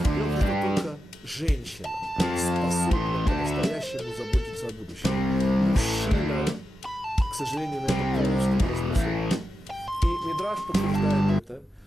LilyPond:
<<
  \new Staff \with { instrumentName = "Lead electric guitar" } { \time 4/4 \key d \major \tempo 4 = 84 r2 r8 a''4. | c'''8 a''16 e''8 c''16 a'4 r4. | r4. b''16 a''16 b''16 a''16 g''4 r8 | r4. g''16 c'''4. a''8 e''16 | }
  \new Staff \with { instrumentName = "Overdriven electric guitar" } { \clef bass \time 4/4 \key d \major <d a d'>8 <g d' g'>8 r2 <f c' f'>4 | <a, e a>8 <d a d'>8 r2 <c g c'>4 | <a, e a>8 <d a d'>8 r2 <c g c'>4 | <e, b, e>8 <a, e a>8 r2 <g, d g>4 | }
  \new Staff \with { instrumentName = "Fingered electric bass" } { \clef bass \time 4/4 \key d \major d,8 g,8 r2 f,4 | a,,8 d,8 r2 c,4 | a,,8 d,8 r2 c,4 | e,,8 a,,8 r2 g,,4 | }
  \new DrumStaff \with { instrumentName = "Drums" } \drummode { \time 4/4 <bd cymr>8 <bd cymr>8 <cymr sn>8 cymr8 <bd cymr>16 sn16 cymr16 sn16 <cymr sn>8 cymr8 | <bd cymr>8 <bd cymr>8 <cymr sn>8 cymr8 <bd cymr>16 sn16 cymr16 sn16 <cymr sn>8 cymr8 | <bd cymr>8 <bd cymr>8 <cymr sn>8 cymr8 <bd cymr>8 cymr16 sn16 <cymr sn>8 cymr8 | <bd cymr>8 <bd cymr>8 <cymr sn>8 cymr8 <bd cymr>16 sn16 cymr16 sn16 <cymr sn>8 cymr8 | }
>>